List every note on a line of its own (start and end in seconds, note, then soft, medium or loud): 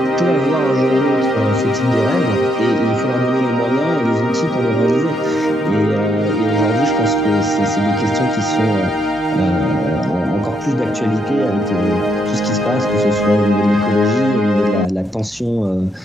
0.00 5.67 C4 medium
0.00 5.66 G4 medium
0.00 11.89 A#4 medium
0.00 5.65 D#5 medium
3.17 11.90 D#4 medium
4.20 10.82 F5 medium
4.49 11.11 G5 medium
9.39 14.85 G#3 medium
9.93 14.85 D#5 medium
10.27 14.85 G#4 medium
10.27 14.85 C5 medium